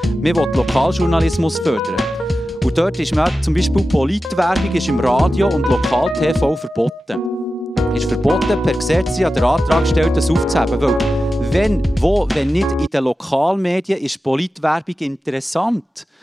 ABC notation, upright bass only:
X:1
M:4/4
L:1/16
Q:"Swing 16ths" 1/4=93
K:G#dor
V:1 name="Upright bass" clef=bass
A,,,4 C,,3 z E,,4 A,,,3 z | B,,,4 C,,3 z D,,4 =D,,3 z | C,,4 B,,,3 z8 z | G,,,4 A,,,4 B,,,4 C,,4 |
A,,,4 G,,,4 F,,,4 C,,4 |]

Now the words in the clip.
wir wollen Lokaljournalismus fördern. Und dort ist man zum Beispiel Politwerbung ist im Radio und Lokal-TV verboten. Ist verboten, per Gesetz an der Antrag gestellt, das aufzuheben. Weil, wenn, wo, wenn nicht in den Lokalmedien, ist Politwerbung interessant.